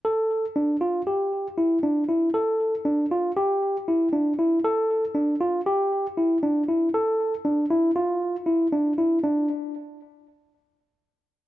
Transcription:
\new Staff \with { instrumentName = "Tine electric piano" } { \time 9/8 \key d \minor \tempo 4. = 78 a'4 d'8 f'8 g'4 e'8 d'8 e'8 | a'4 d'8 f'8 g'4 e'8 d'8 e'8 | a'4 d'8 f'8 g'4 e'8 d'8 e'8 | a'4 d'8 e'8 f'4 e'8 d'8 e'8 |
d'8 r1 | }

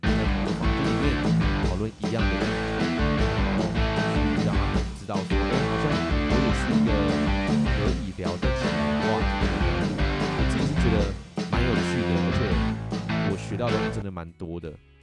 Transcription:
<<
  \new Staff \with { instrumentName = "Overdriven electric guitar" } { \clef bass \time 4/4 \key a \minor \tempo 4 = 154 <a, e a>8 <g, d g>8 <a, e>8 <a, e a>4 <d a d'>8 <a, e>8 <g, d g>8 | r4. <g d' g'>8 <a, e a>4 <e b e'>8 <d a d'>8 | <a, e a>8 <g, d g>8 <a, e>8 <a, e a>4 <d a d'>8 <a, e>8 <g, d g>8 | r4. <g d' g'>8 <a, e a>4 <e b e'>8 <d a d'>8 |
<d a d'>8 <c g c'>8 <d a>8 <d a d'>4 <g d' g'>8 <d a>8 <c g c'>8 | r4. <c' g' c''>8 <d a d'>4 <a e' a'>8 <g d' g'>8 | <g, d g>8 <f, c f>8 <g, d>8 <g, d g>4 <c g c'>8 <g, d>8 <f, c f>8 | r4. <f c' f'>8 <f c' f'>4. <c g c'>8 |
<a, e a>8 r4 <a, e a>8 r4 <a, e a>8 r8 | }
  \new Staff \with { instrumentName = "Picked electric bass" } { \clef bass \time 4/4 \key a \minor a,,8 g,,8 a,,8 a,,4 d,8 a,,8 g,,8 | r4. g,8 a,,4 e,8 d,8 | a,,8 g,,8 a,,8 a,,4 d,8 a,,8 g,,8 | r4. g,8 a,,4 e,8 d,8 |
d,8 c,8 d,8 d,4 g,8 d,8 c,8 | r4. c8 d,4 a,8 g,8 | g,,8 f,,8 g,,8 g,,4 c,8 g,,8 f,,8 | r4. f,8 f,4. c,8 |
a,,4 a,,4 a,,8 a,,8 a,,8 a,,8 | }
  \new DrumStaff \with { instrumentName = "Drums" } \drummode { \time 4/4 <hho bd sn>8 bd8 <hho sn>8 bd8 <hho sn>8 bd8 <hho sn>8 bd8 | <hho bd sn>4 <hho sn>8 bd8 <hho sn>4 <hho sn>8 bd8 | <hho bd sn>8 bd8 <hho sn>8 bd8 <hho sn>8 bd8 <hho sn>8 bd8 | <hho bd sn>4 <hho sn>8 bd8 <hho sn>4 <hho sn>8 bd8 |
<cymc bd sn>8 bd8 <hho sn>8 bd8 <hho sn>8 bd8 <hho sn>8 bd8 | <hho bd sn>4 <hho sn>8 bd8 <hho sn>4 <hho sn>8 bd8 | <hho bd sn>8 bd8 <hho sn>8 bd8 <hho sn>8 bd8 <hho sn>8 bd8 | <hho bd sn>4 <hho sn>8 bd8 <hho sn>4 sn8 tomfh8 |
<hho bd>4 <hho sn>4 hho4 <hho sn>4 | }
>>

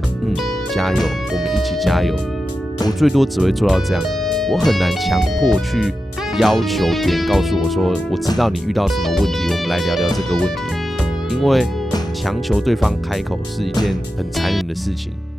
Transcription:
<<
  \new Staff \with { instrumentName = "Overdriven electric guitar" } { \time 12/8 \key b \mixolydian \tempo 4. = 66 r8 b'8 cis''8 cis''8 dis''2 r2 | b'8 dis''4 cis''8 fis''8 dis''8 b'8 r8 gis'16 dis'16 gis'16 dis'16 gis'16 dis'16 e'8~ | e'4. r4 b'16 d''16 b'16 b'16 d''16 b'16 b'16 d''16 b'16 b'16 d''16 b'16 gis'8~ | gis'2~ gis'8 r2. e'8 | }
  \new Staff \with { instrumentName = "Tonewheel organ" } { \time 12/8 \key b \mixolydian <cis' dis' fis' a'>1. | <d' eis' a' cis''>8 <cis' e' gis' a'>2~ <cis' e' gis' a'>8 <cis' fis' a' dis''>2. | <c' g' a' dis''>8 <b d' fis' gis'>1~ <b d' fis' gis'>4. | <d' fis' gis' b'>1. | }
  \new Staff \with { instrumentName = "Double bass" } { \clef bass \time 12/8 \key b \mixolydian b,,4. b,,4. b,,4. fis,4 b,,8 | fis,,4. fis,,4. b,,4. fis,4 dis,8 | e,4. e,4. e,4. b,,4 e,8 | e,4. e,4. e,4. b,,4 e,8 | }
  \new DrumStaff \with { instrumentName = "Drums" } \drummode { \time 12/8 <hh bd>8 hh8 hh8 <hh sn>8 hh8 <hh bd>8 <hh bd>8 hh8 hh8 <hh sn>8 hh8 hh8 | <hh bd>8 hh8 hh8 <hh sn>8 hh8 <hh bd>8 <hh bd>8 hh8 hh8 <hh sn>8 hh8 hh8 | <hh bd>8 hh8 hh8 <hh sn>8 hh8 <hh bd>8 <hh bd>8 hh8 hh8 <hh sn>8 hh8 hh8 | <hh bd>8 hh8 hh8 <hh sn>8 hh8 <hh bd>8 <hh bd>8 hh8 hh8 <hh sn>8 hh8 hh8 | }
>>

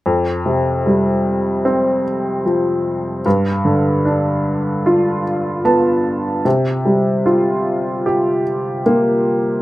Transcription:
\new Staff \with { instrumentName = "Upright piano" } { \clef bass \time 4/4 \key f \major \tempo 4 = 75 f,8 c8 g4 c'4 f4 | g,8 d8 d'4 f'4 <b a''>4 | c8 g8 f'4 g'4 bes4 | }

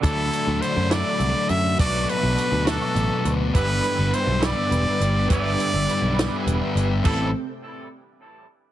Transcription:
<<
  \new Staff \with { instrumentName = "String machine" } { \time 6/8 \key d \mixolydian \tempo 4. = 69 << { <fis'' e'''>2. | <a'' d'''>2. | <g'' e'''>2.~ | <g'' e'''>2. |
<c' a' g''>8 r2 r8 | } \\ { d''2. | b'2.~ | b'2.~ | b'2. |
r2. | } >> }
  \new Staff \with { instrumentName = "Trumpet" } { \time 6/8 \key d \mixolydian a'4 c''8 d''4 e''8 | d''8 b'4 a'4 r8 | b'4 c''8 d''4. | d''2 r4 |
a'8 r2 r8 | }
  \new Staff \with { instrumentName = "Clean electric guitar" } { \clef bass \time 6/8 \key d \mixolydian <d fis a d' e'>4. <d fis a d' e'>4. | <b, fis a d' fis'>4. <b, fis a d' fis'>4. | <g, d e g b e'>4. <g, d e g b e'>4. | <g, d e g b e'>4. <g, d e g b e'>4. |
<a, e g c' e'>8 r2 r8 | }
  \new Staff \with { instrumentName = "Distorted electric guitar" } { \clef bass \time 6/8 \key d \mixolydian <d fis a d'>2. | <b, fis b d'>2. | <g, d g b d'>2. | <g, d g b d'>2. |
<a, e a c' e'>8 r2 r8 | }
  \new Staff \with { instrumentName = "Picked electric bass" } { \clef bass \time 6/8 \key d \mixolydian d,8 r16 d,16 r16 fis,8 r16 c,16 r16 fis,8 | b,,8 r16 b,,16 r16 d,8 r16 a,,16 r16 d,8 | g,,8 r16 g,,16 r16 b,,8 r16 e,,16 r16 g,,8 | g,,8 r16 g,,16 r16 b,,8 r16 e,,16 r16 g,,8 |
a,,8 r2 r8 | }
  \new DrumStaff \with { instrumentName = "Drums" } \drummode { \time 6/8 <hh bd>8 hh8 hh8 <hh sn>8 hh8 hh8 | <hh bd>8 hh8 hh8 <hh sn>8 hh8 hh8 | <hh bd>8 hh8 hh8 <hh sn>8 hh8 hh8 | <hh bd>8 hh8 hh8 <hh sn>8 hh8 hh8 |
<cymc bd>4. r4. | }
>>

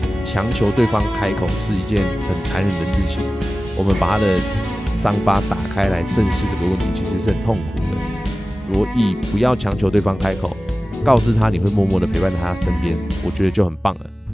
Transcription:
<<
  \new Staff \with { instrumentName = "Clean electric guitar" } { \time 4/4 \key e \mixolydian \tempo 4 = 124 <fis, cis e a cis' fis'>8 <e a cis' fis'>8 <fis, cis e a cis' fis'>8 <e a cis' fis'>4 <e a cis' fis'>8 <fis, cis e a cis' fis'>8 <e a cis' fis'>8 | <cis gis cis' eis' gis'>8 <cis' eis' gis'>8 <cis gis cis' eis' gis'>8 <cis' eis' gis'>4 <cis' eis' gis'>8 <cis gis cis' eis' gis'>8 <cis' eis' gis'>8 | <fis, cis e a cis' a'>8 <e a cis' a'>8 <fis, cis e a cis' a'>8 <e a cis' a'>4 <e a cis' a'>8 <fis, cis e a cis' a'>8 <e a cis' a'>8 | <b, fis a d' a'>8 <a d' a'>8 <b, fis a d' a'>8 <a d' a'>8 <e b e' a'>8 <b e' a'>8 <e b e' a'>8 <b e' a'>8 |
r1 | r1 | r1 | }
  \new Staff \with { instrumentName = "Felt piano" } { \time 4/4 \key e \mixolydian <a cis' e' fis'>4. r4 <gis a cis' e' fis'>4. | <gis cis' eis' gis'>4. r4 <gis cis' eis' gis'>4. | <a cis' e' fis'>4. r4 <a cis' e' fis'>4. | <a b d' fis'>4. r8 <a b e' a'>8 <a b e' gis'>4. |
<gis b e' gis'>4. r4 <b e' fis' gis'>4. | <gis b e' b'>4. r4 <gis b e' fis'>4 <a cis' e' a'>8~ | <a cis' e' a'>4 r4. <a cis' e' a'>4. | }
  \new Staff \with { instrumentName = "Felt piano" } { \clef bass \time 4/4 \key e \mixolydian <fis,, fis,>1 | <cis, cis>1 | <fis,, fis,>1 | <b,, b,>2 <e, e>2 |
<e, e>1 | <e, e>2.~ <e, e>8 <a,, a,>8~ | <a,, a,>2.~ <a,, a,>8 r8 | }
  \new Staff \with { instrumentName = "Cello" } { \time 4/4 \key e \mixolydian cis'4. e'8 e'8 cis'4 r8 | cis'8 b8 cis'2 r4 | cis'4. b8 a8 a4. | b2 a4. r8 |
b4 gis4 b8. a8. gis8~ | gis8 fis4 e2 r8 | a4 cis'4 b8 a8 gis8 fis8 | }
  \new Staff \with { instrumentName = "String section" } { \time 4/4 \key e \mixolydian << { fis'1 | eis'1 | fis'1 | d'2 e'2 |
r1 | r1 | r1 | } \\ { <e a>1 | <cis gis>1 | <e a>1 | <b, a>1 |
r1 | r1 | r1 | } >> }
  \new DrumStaff \with { instrumentName = "Drums" } \drummode { \time 4/4 <hho hhp bd>8 <hho hhp>16 hho16 <hho hhp bd sn>16 hhp16 <hho hhp>8 <hho hhp bd>8 <hho hhp>8 <hho hhp bd sn>8 <hho hhp tomfh>8 | <hho hhp bd>8 <hho hhp tomfh>16 hho16 <hho hhp bd sn>16 hhp16 <hho hhp>16 hho16 <hho hhp bd>16 hhp16 <hho hhp>8 <hho hhp bd sn>8 <hho hhp tomfh>8 | <hho hhp bd>8 <hho hhp tomfh>8 <hho hhp bd sn>8 <hho hhp>8 <hho hhp bd>8 <hho hhp>8 <hho hhp bd sn>8 <hho hhp tomfh>8 | <hho hhp bd>8 <hho hhp>8 <hho hhp bd sn>8 <hho hhp>8 <hho hhp bd>8 <hho hhp>8 <bd tommh>8 toml16 tomfh16 |
<cymc bd>8 <hh tomfh>16 hh16 <hh bd sn>8 <hh tomfh>8 <hh bd>8 hh8 <hh bd sn>8 <hh tomfh>16 hh16 | <hh bd>8 <hh tomfh>8 <hh bd sn>8 <hh tomfh>8 <hh bd>8 hh8 <hh bd sn>16 tomfh16 <hh bd tomfh>16 hh16 | hh8 <hh tomfh>16 hh16 <hh bd sn>8 <hh tomfh>8 <hh bd>8 hh8 <hh bd sn>8 <hh tomfh>8 | }
>>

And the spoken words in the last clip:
强求对方开口是一件很残忍的事情，我们把他的伤疤打开来正视这个问题，其实是很痛苦的。所以不要强求对方开口。告知他你会默默的陪伴在他身边，我觉得就很棒了。